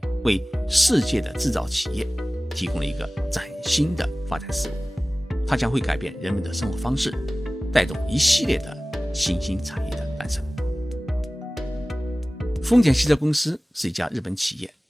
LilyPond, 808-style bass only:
\new Staff \with { instrumentName = "808-style bass" } { \clef bass \time 4/4 \key g \major \tempo 4 = 91 b,,8. c,8. b,,8 b,,8. b,,8. dis,8 | g,,8. g,,16 r8 d,8 g,,8. fis,,8. g,,8 | a,,8. a,,16 r8 e,8 a,,8. g,,8. a,,8 | d,8. d,16 r8 a,,8 d,8. c,8. d,8 |
b,,8. b,,16 r8 fis,,8 b,,8. a,,8. b,,8 | }